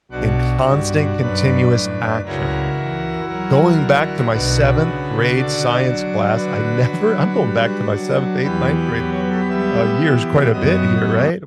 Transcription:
0, 0, Header, 1, 2, 480
1, 0, Start_track
1, 0, Key_signature, 2, "minor"
1, 0, Tempo, 1092896
1, 42, Time_signature, 4, 2, 24, 8
1, 523, Tempo, 1036269
1, 5206, End_track
2, 0, Start_track
2, 0, Title_t, "Pipe organ"
2, 0, Program_c, 0, 19
2, 48, Note_on_c, 0, 35, 57
2, 50, Note_on_c, 0, 47, 56
2, 50, Note_on_c, 0, 66, 80
2, 51, Note_on_c, 0, 62, 40
2, 250, Note_off_c, 0, 35, 0
2, 251, Note_off_c, 0, 47, 0
2, 288, Note_on_c, 0, 43, 52
2, 490, Note_off_c, 0, 43, 0
2, 512, Note_off_c, 0, 66, 0
2, 533, Note_on_c, 0, 42, 52
2, 535, Note_on_c, 0, 71, 87
2, 736, Note_off_c, 0, 42, 0
2, 782, Note_on_c, 0, 45, 47
2, 978, Note_off_c, 0, 45, 0
2, 991, Note_off_c, 0, 62, 0
2, 996, Note_off_c, 0, 71, 0
2, 1017, Note_on_c, 0, 70, 85
2, 1018, Note_on_c, 0, 64, 38
2, 1020, Note_on_c, 0, 49, 53
2, 1020, Note_on_c, 0, 66, 39
2, 1021, Note_on_c, 0, 37, 55
2, 1217, Note_off_c, 0, 49, 0
2, 1218, Note_off_c, 0, 37, 0
2, 1255, Note_on_c, 0, 52, 52
2, 1455, Note_off_c, 0, 52, 0
2, 1477, Note_off_c, 0, 70, 0
2, 1489, Note_on_c, 0, 54, 54
2, 1491, Note_on_c, 0, 70, 76
2, 1692, Note_off_c, 0, 54, 0
2, 1733, Note_on_c, 0, 50, 52
2, 1933, Note_off_c, 0, 50, 0
2, 1953, Note_off_c, 0, 64, 0
2, 1953, Note_off_c, 0, 70, 0
2, 1954, Note_off_c, 0, 66, 0
2, 1974, Note_on_c, 0, 47, 58
2, 1974, Note_on_c, 0, 66, 38
2, 1975, Note_on_c, 0, 35, 57
2, 1975, Note_on_c, 0, 62, 39
2, 1975, Note_on_c, 0, 71, 89
2, 2175, Note_off_c, 0, 47, 0
2, 2176, Note_off_c, 0, 35, 0
2, 2220, Note_on_c, 0, 49, 53
2, 2419, Note_off_c, 0, 49, 0
2, 2438, Note_off_c, 0, 71, 0
2, 2462, Note_on_c, 0, 50, 53
2, 2462, Note_on_c, 0, 74, 88
2, 2658, Note_off_c, 0, 50, 0
2, 2692, Note_on_c, 0, 54, 47
2, 2890, Note_off_c, 0, 54, 0
2, 2915, Note_off_c, 0, 74, 0
2, 2921, Note_on_c, 0, 50, 55
2, 2921, Note_on_c, 0, 71, 79
2, 3124, Note_off_c, 0, 50, 0
2, 3160, Note_on_c, 0, 54, 48
2, 3362, Note_off_c, 0, 54, 0
2, 3404, Note_on_c, 0, 55, 53
2, 3604, Note_off_c, 0, 55, 0
2, 3617, Note_off_c, 0, 71, 0
2, 3643, Note_on_c, 0, 54, 53
2, 3844, Note_off_c, 0, 54, 0
2, 3862, Note_off_c, 0, 66, 0
2, 3863, Note_off_c, 0, 62, 0
2, 3875, Note_on_c, 0, 71, 82
2, 3876, Note_on_c, 0, 52, 56
2, 3876, Note_on_c, 0, 59, 42
2, 3877, Note_on_c, 0, 40, 62
2, 3879, Note_on_c, 0, 67, 39
2, 4086, Note_off_c, 0, 52, 0
2, 4087, Note_off_c, 0, 40, 0
2, 4123, Note_on_c, 0, 54, 55
2, 4187, Note_off_c, 0, 71, 0
2, 4196, Note_on_c, 0, 73, 75
2, 4234, Note_off_c, 0, 73, 0
2, 4235, Note_on_c, 0, 71, 77
2, 4275, Note_off_c, 0, 71, 0
2, 4281, Note_on_c, 0, 69, 66
2, 4320, Note_off_c, 0, 69, 0
2, 4325, Note_on_c, 0, 71, 70
2, 4335, Note_off_c, 0, 54, 0
2, 4363, Note_off_c, 0, 71, 0
2, 4371, Note_on_c, 0, 55, 54
2, 4371, Note_on_c, 0, 76, 92
2, 4577, Note_off_c, 0, 55, 0
2, 4612, Note_on_c, 0, 52, 48
2, 4814, Note_off_c, 0, 52, 0
2, 4832, Note_off_c, 0, 59, 0
2, 4833, Note_off_c, 0, 67, 0
2, 4836, Note_off_c, 0, 76, 0
2, 4846, Note_on_c, 0, 42, 57
2, 4846, Note_on_c, 0, 59, 39
2, 4846, Note_on_c, 0, 66, 43
2, 4848, Note_on_c, 0, 75, 84
2, 4849, Note_on_c, 0, 54, 60
2, 5047, Note_off_c, 0, 42, 0
2, 5048, Note_off_c, 0, 54, 0
2, 5073, Note_on_c, 0, 57, 52
2, 5206, Note_off_c, 0, 57, 0
2, 5206, Note_off_c, 0, 59, 0
2, 5206, Note_off_c, 0, 66, 0
2, 5206, Note_off_c, 0, 75, 0
2, 5206, End_track
0, 0, End_of_file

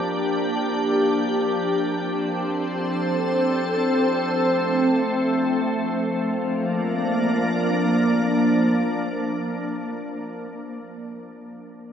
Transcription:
0, 0, Header, 1, 2, 480
1, 0, Start_track
1, 0, Key_signature, -2, "major"
1, 0, Tempo, 500000
1, 11443, End_track
2, 0, Start_track
2, 0, Title_t, "Ambient pad"
2, 0, Program_c, 0, 92
2, 0, Note_on_c, 0, 53, 69
2, 0, Note_on_c, 0, 58, 79
2, 0, Note_on_c, 0, 62, 75
2, 0, Note_on_c, 0, 67, 72
2, 0, Note_on_c, 0, 70, 67
2, 1396, Note_off_c, 0, 70, 0
2, 1398, Note_off_c, 0, 58, 0
2, 1800, Note_on_c, 0, 60, 84
2, 2270, Note_off_c, 0, 67, 0
2, 2374, Note_on_c, 0, 72, 68
2, 2395, Note_on_c, 0, 69, 78
2, 4164, Note_on_c, 0, 57, 62
2, 4442, Note_off_c, 0, 62, 0
2, 5734, Note_off_c, 0, 53, 0
2, 5745, Note_on_c, 0, 53, 77
2, 5748, Note_off_c, 0, 57, 0
2, 5753, Note_off_c, 0, 72, 0
2, 5755, Note_off_c, 0, 69, 0
2, 5759, Note_off_c, 0, 60, 0
2, 5924, Note_on_c, 0, 58, 71
2, 6070, Note_on_c, 0, 62, 66
2, 6226, Note_on_c, 0, 70, 72
2, 6373, Note_on_c, 0, 74, 63
2, 9221, Note_off_c, 0, 53, 0
2, 9400, Note_off_c, 0, 58, 0
2, 9546, Note_off_c, 0, 62, 0
2, 9701, Note_off_c, 0, 70, 0
2, 9849, Note_off_c, 0, 74, 0
2, 11443, End_track
0, 0, End_of_file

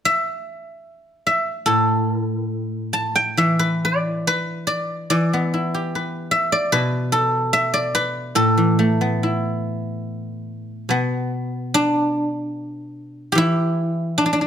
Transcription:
0, 0, Header, 1, 2, 480
1, 0, Start_track
1, 0, Tempo, 809717
1, 41, Time_signature, 2, 2, 24, 8
1, 1002, Tempo, 855920
1, 2922, Tempo, 813008
1, 4842, Tempo, 849858
1, 6762, Tempo, 803213
1, 8377, End_track
2, 0, Start_track
2, 0, Title_t, "Guzheng"
2, 0, Program_c, 0, 107
2, 0, Note_on_c, 0, 74, 90
2, 31, Note_on_c, 0, 76, 104
2, 175, Note_off_c, 0, 74, 0
2, 748, Note_off_c, 0, 76, 0
2, 751, Note_on_c, 0, 76, 85
2, 983, Note_on_c, 0, 69, 88
2, 991, Note_on_c, 0, 45, 53
2, 1236, Note_off_c, 0, 69, 0
2, 1236, Note_on_c, 0, 70, 88
2, 1303, Note_off_c, 0, 70, 0
2, 1303, Note_on_c, 0, 69, 88
2, 1376, Note_off_c, 0, 69, 0
2, 1376, Note_on_c, 0, 70, 88
2, 1444, Note_off_c, 0, 70, 0
2, 1444, Note_on_c, 0, 69, 88
2, 1698, Note_on_c, 0, 81, 81
2, 1730, Note_off_c, 0, 76, 0
2, 1824, Note_on_c, 0, 79, 82
2, 1946, Note_on_c, 0, 52, 50
2, 1950, Note_on_c, 0, 76, 83
2, 2069, Note_on_c, 0, 71, 78
2, 2212, Note_on_c, 0, 74, 78
2, 2215, Note_off_c, 0, 69, 0
2, 2444, Note_off_c, 0, 45, 0
2, 2448, Note_off_c, 0, 71, 0
2, 2451, Note_on_c, 0, 71, 92
2, 2511, Note_off_c, 0, 81, 0
2, 2670, Note_off_c, 0, 74, 0
2, 2673, Note_on_c, 0, 74, 80
2, 2696, Note_off_c, 0, 79, 0
2, 2911, Note_off_c, 0, 52, 0
2, 2912, Note_off_c, 0, 76, 0
2, 2914, Note_off_c, 0, 74, 0
2, 2914, Note_on_c, 0, 74, 85
2, 2917, Note_on_c, 0, 52, 55
2, 3044, Note_off_c, 0, 74, 0
2, 3044, Note_on_c, 0, 75, 85
2, 3052, Note_on_c, 0, 59, 47
2, 3126, Note_off_c, 0, 75, 0
2, 3126, Note_on_c, 0, 76, 85
2, 3171, Note_on_c, 0, 64, 40
2, 3294, Note_on_c, 0, 67, 46
2, 3415, Note_off_c, 0, 71, 0
2, 3417, Note_on_c, 0, 71, 49
2, 3627, Note_off_c, 0, 76, 0
2, 3630, Note_on_c, 0, 76, 88
2, 3754, Note_on_c, 0, 74, 88
2, 3864, Note_off_c, 0, 71, 0
2, 3871, Note_on_c, 0, 71, 102
2, 3875, Note_on_c, 0, 47, 59
2, 4007, Note_off_c, 0, 59, 0
2, 4107, Note_on_c, 0, 69, 87
2, 4125, Note_off_c, 0, 64, 0
2, 4245, Note_off_c, 0, 67, 0
2, 4346, Note_off_c, 0, 76, 0
2, 4349, Note_on_c, 0, 76, 94
2, 4360, Note_off_c, 0, 52, 0
2, 4468, Note_off_c, 0, 74, 0
2, 4470, Note_on_c, 0, 74, 88
2, 4592, Note_off_c, 0, 71, 0
2, 4594, Note_on_c, 0, 71, 97
2, 4834, Note_off_c, 0, 69, 0
2, 4834, Note_on_c, 0, 45, 63
2, 4836, Note_off_c, 0, 47, 0
2, 4837, Note_on_c, 0, 69, 91
2, 4960, Note_on_c, 0, 52, 45
2, 5080, Note_on_c, 0, 57, 52
2, 5205, Note_on_c, 0, 59, 51
2, 5331, Note_on_c, 0, 64, 49
2, 5343, Note_off_c, 0, 76, 0
2, 5530, Note_off_c, 0, 74, 0
2, 5761, Note_off_c, 0, 71, 0
2, 5919, Note_off_c, 0, 52, 0
2, 6041, Note_off_c, 0, 57, 0
2, 6077, Note_off_c, 0, 69, 0
2, 6165, Note_off_c, 0, 59, 0
2, 6267, Note_on_c, 0, 47, 49
2, 6276, Note_on_c, 0, 59, 64
2, 6278, Note_off_c, 0, 45, 0
2, 6289, Note_off_c, 0, 64, 0
2, 6749, Note_on_c, 0, 62, 96
2, 7692, Note_on_c, 0, 67, 78
2, 7710, Note_on_c, 0, 52, 52
2, 7722, Note_off_c, 0, 47, 0
2, 7725, Note_on_c, 0, 64, 100
2, 8101, Note_off_c, 0, 59, 0
2, 8201, Note_off_c, 0, 62, 0
2, 8203, Note_on_c, 0, 62, 86
2, 8249, Note_off_c, 0, 62, 0
2, 8251, Note_on_c, 0, 62, 59
2, 8291, Note_off_c, 0, 62, 0
2, 8293, Note_on_c, 0, 62, 61
2, 8341, Note_off_c, 0, 62, 0
2, 8343, Note_on_c, 0, 62, 40
2, 8376, Note_off_c, 0, 62, 0
2, 8377, Note_off_c, 0, 52, 0
2, 8377, Note_off_c, 0, 64, 0
2, 8377, Note_off_c, 0, 67, 0
2, 8377, End_track
0, 0, End_of_file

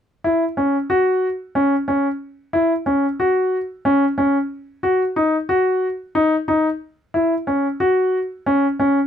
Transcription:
0, 0, Header, 1, 2, 480
1, 0, Start_track
1, 0, Key_signature, 4, "minor"
1, 0, Tempo, 657895
1, 1610, Time_signature, 7, 3, 24, 8
1, 6614, End_track
2, 0, Start_track
2, 0, Title_t, "Grand piano"
2, 0, Program_c, 0, 0
2, 178, Note_on_c, 0, 64, 53
2, 310, Note_off_c, 0, 64, 0
2, 417, Note_on_c, 0, 61, 59
2, 549, Note_off_c, 0, 61, 0
2, 655, Note_on_c, 0, 66, 66
2, 919, Note_off_c, 0, 66, 0
2, 1133, Note_on_c, 0, 61, 64
2, 1265, Note_off_c, 0, 61, 0
2, 1370, Note_on_c, 0, 61, 59
2, 1503, Note_off_c, 0, 61, 0
2, 1848, Note_on_c, 0, 64, 62
2, 1981, Note_off_c, 0, 64, 0
2, 2088, Note_on_c, 0, 61, 60
2, 2221, Note_off_c, 0, 61, 0
2, 2332, Note_on_c, 0, 66, 66
2, 2596, Note_off_c, 0, 66, 0
2, 2810, Note_on_c, 0, 61, 68
2, 2942, Note_off_c, 0, 61, 0
2, 3048, Note_on_c, 0, 61, 60
2, 3180, Note_off_c, 0, 61, 0
2, 3525, Note_on_c, 0, 66, 63
2, 3658, Note_off_c, 0, 66, 0
2, 3767, Note_on_c, 0, 63, 64
2, 3900, Note_off_c, 0, 63, 0
2, 4005, Note_on_c, 0, 66, 68
2, 4272, Note_off_c, 0, 66, 0
2, 4487, Note_on_c, 0, 63, 71
2, 4620, Note_off_c, 0, 63, 0
2, 4728, Note_on_c, 0, 63, 64
2, 4862, Note_off_c, 0, 63, 0
2, 5210, Note_on_c, 0, 64, 60
2, 5344, Note_off_c, 0, 64, 0
2, 5451, Note_on_c, 0, 61, 58
2, 5585, Note_off_c, 0, 61, 0
2, 5692, Note_on_c, 0, 66, 65
2, 5960, Note_off_c, 0, 66, 0
2, 6176, Note_on_c, 0, 61, 65
2, 6309, Note_off_c, 0, 61, 0
2, 6417, Note_on_c, 0, 61, 62
2, 6551, Note_off_c, 0, 61, 0
2, 6614, End_track
0, 0, End_of_file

